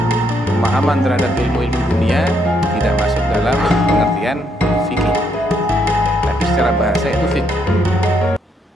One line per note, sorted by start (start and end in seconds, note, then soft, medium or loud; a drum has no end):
0.00 0.43 A#2 medium
0.00 0.23 F3 medium
0.00 0.23 A3 medium
0.00 0.23 F4 medium
0.00 0.27 A#5 loud
0.11 high bongo medium
0.11 high conga soft
0.11 high timbale medium
0.11 claves medium
0.29 0.44 D3 medium
0.29 0.44 D4 medium
0.29 0.44 D5 medium
0.29 high bongo soft
0.29 high conga soft
0.29 high timbale medium
0.47 1.31 G2 medium
0.47 0.77 F3 medium
0.47 0.77 F4 medium
0.47 0.77 A4 medium
0.47 0.85 A5 medium
0.47 high bongo medium
0.47 low bongo medium
0.47 high conga soft
0.47 high timbale medium
0.64 high bongo soft
0.64 high conga medium
0.64 high timbale medium
0.64 claves medium
0.83 1.13 C#3 medium
0.83 1.13 C#4 medium
0.83 1.13 C#5 medium
0.83 0.92 G5 medium
0.83 high bongo medium
0.83 high conga soft
1.01 1.07 G5 medium
1.01 high bongo soft
1.01 high conga soft
1.13 1.20 E5 soft
1.19 1.34 F3 medium
1.19 1.34 F4 medium
1.19 1.34 G4 medium
1.19 1.53 F5 medium
1.19 high bongo soft
1.19 high conga loud
1.19 high timbale medium
1.19 claves medium
1.37 1.87 C2 medium
1.37 1.67 E3 medium
1.37 1.67 E4 medium
1.37 1.67 G4 medium
1.37 high conga soft
1.37 high timbale medium
1.55 high bongo medium
1.55 high conga soft
1.73 2.02 E3 medium
1.73 2.03 E4 medium
1.73 2.03 G4 medium
1.73 high bongo soft
1.73 high conga soft
1.73 high timbale medium
1.73 claves medium
1.91 2.75 F2 medium
1.91 2.29 C#5 medium
1.91 high bongo medium
1.91 low bongo medium
1.91 high conga soft
2.09 2.39 G#3 medium
2.09 2.39 G#4 medium
2.09 2.39 C5 medium
2.09 high bongo soft
2.09 high conga medium
2.09 high timbale medium
2.27 2.46 D#5 medium
2.27 high bongo medium
2.27 high conga soft
2.27 high timbale medium
2.27 claves medium
2.45 2.60 F3 medium
2.45 2.60 F4 medium
2.45 2.60 F5 medium
2.45 2.62 G#5 loud
2.45 high bongo soft
2.45 high conga soft
2.63 2.78 G#3 medium
2.63 2.78 G#4 medium
2.63 2.78 C5 medium
2.63 2.81 F5 medium
2.63 high bongo soft
2.63 high conga loud
2.63 high timbale medium
2.81 3.31 C2 medium
2.81 3.10 G#3 medium
2.81 3.11 G#4 medium
2.81 3.11 C5 medium
2.81 3.19 D#5 medium
2.81 high conga soft
2.81 high timbale medium
2.98 high bongo medium
2.98 high conga soft
2.98 high timbale medium
2.98 claves medium
3.16 3.32 F3 medium
3.16 3.32 F4 medium
3.16 3.32 F5 medium
3.16 3.48 F5 medium
3.16 high bongo soft
3.16 high conga soft
3.16 high timbale medium
3.34 3.69 G#1 medium
3.34 3.65 G#3 medium
3.34 3.65 G#4 medium
3.34 3.65 C5 medium
3.34 high bongo medium
3.34 low bongo medium
3.34 high conga soft
3.34 high timbale medium
3.47 3.54 G5 medium
3.52 3.70 G#5 medium
3.52 high bongo soft
3.52 high conga medium
3.52 high timbale medium
3.52 claves medium
3.70 3.84 G#1 medium
3.70 3.82 D#4 loud
3.70 3.82 F#4 medium
3.70 3.82 G#4 loud
3.70 3.83 D#5 medium
3.70 3.83 F#5 medium
3.70 3.83 G#5 medium
3.70 low bongo loud
3.70 high conga loud
3.70 high timbale medium
3.70 claves medium
3.88 4.02 G#1 medium
3.88 4.00 D#4 medium
3.88 4.00 F#4 medium
3.88 4.00 G#4 medium
3.88 4.01 D#5 medium
3.88 4.02 F#5 medium
3.88 4.01 G#5 loud
3.88 low bongo loud
3.88 high conga loud
3.88 high timbale medium
3.88 claves medium
4.61 4.74 G#1 medium
4.61 4.73 D#4 medium
4.61 4.73 F#4 medium
4.61 4.73 G#4 medium
4.61 4.73 D#5 medium
4.61 4.73 F#5 medium
4.61 4.73 G#5 medium
4.61 low bongo loud
4.61 high conga loud
4.61 high timbale medium
4.61 claves medium
4.97 5.11 G#1 medium
4.97 5.09 D#4 medium
4.97 5.09 F#4 medium
4.97 5.09 G#4 medium
4.97 5.09 D#5 medium
4.97 5.09 F#5 medium
4.97 5.09 G#5 medium
4.97 low bongo medium
4.97 high conga medium
4.97 high timbale medium
4.97 claves medium
5.15 5.32 F#5 medium
5.15 high bongo medium
5.15 high conga soft
5.15 high timbale medium
5.15 claves medium
5.33 5.63 G#3 medium
5.33 5.63 G#4 medium
5.33 5.63 B4 medium
5.33 5.42 E5 loud
5.33 high bongo soft
5.33 high conga soft
5.51 5.57 G#5 loud
5.51 high bongo medium
5.51 high conga loud
5.51 high timbale medium
5.63 5.70 F#5 medium
5.69 6.19 G#1 medium
5.69 5.84 E3 medium
5.69 5.84 E4 medium
5.69 5.84 E5 medium
5.69 6.20 G#5 loud
5.69 high conga soft
5.69 high timbale medium
5.87 6.02 G#3 medium
5.87 6.02 G#4 medium
5.87 6.03 B4 medium
5.87 high bongo medium
5.87 high conga soft
5.87 high timbale medium
5.87 claves medium
6.05 6.35 G#3 medium
6.05 6.35 G#4 medium
6.05 6.35 B4 medium
6.05 high bongo soft
6.05 high conga soft
6.05 high timbale medium
6.23 7.07 C#2 medium
6.23 high bongo medium
6.23 low bongo medium
6.23 high conga soft
6.23 high timbale medium
6.41 6.56 F3 medium
6.41 6.56 F4 medium
6.41 6.75 F5 loud
6.41 6.57 F5 medium
6.41 high bongo soft
6.41 high conga medium
6.41 high timbale loud
6.41 claves medium
6.59 6.89 F3 medium
6.59 6.89 F4 medium
6.59 6.89 F5 medium
6.59 high bongo medium
6.59 high conga soft
6.77 6.94 D#5 medium
6.77 high bongo soft
6.77 high conga soft
6.95 7.10 G#3 medium
6.95 7.10 G#4 medium
6.95 7.10 B4 medium
6.95 high bongo medium
6.95 high conga loud
6.95 high timbale medium
6.95 claves medium
7.13 7.63 C#2 loud
7.13 7.43 F3 medium
7.13 7.43 F4 medium
7.13 7.43 F5 medium
7.13 high conga soft
7.13 high timbale medium
7.31 7.65 B4 medium
7.31 high bongo medium
7.31 high conga soft
7.49 7.64 G#3 medium
7.49 7.64 G#4 medium
7.49 7.64 B4 medium
7.49 high bongo soft
7.49 high conga soft
7.49 high timbale medium
7.49 claves medium
7.67 8.37 F#2 loud
7.67 7.82 F3 medium
7.67 7.82 F4 medium
7.67 7.82 F5 medium
7.67 high bongo medium
7.67 low bongo medium
7.67 high conga soft
7.67 low timbale medium
7.85 8.15 F#3 medium
7.85 8.15 F#4 medium
7.85 8.15 F#5 medium
7.85 high bongo soft
7.85 high conga medium
7.85 high timbale medium
8.03 8.20 D#5 loud
8.03 high bongo medium
8.03 high conga soft
8.03 high timbale medium
8.03 claves medium
8.21 8.37 A#3 medium
8.21 8.37 A#4 medium
8.21 8.37 C#5 medium
8.21 8.30 C#5 medium
8.21 high bongo soft
8.21 high conga soft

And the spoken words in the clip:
Pemahaman terhadap ilmu-ilmu dunia tidak masuk dalam pengertian fikih. Ya, tapi secara bahasa itu fik. Ya,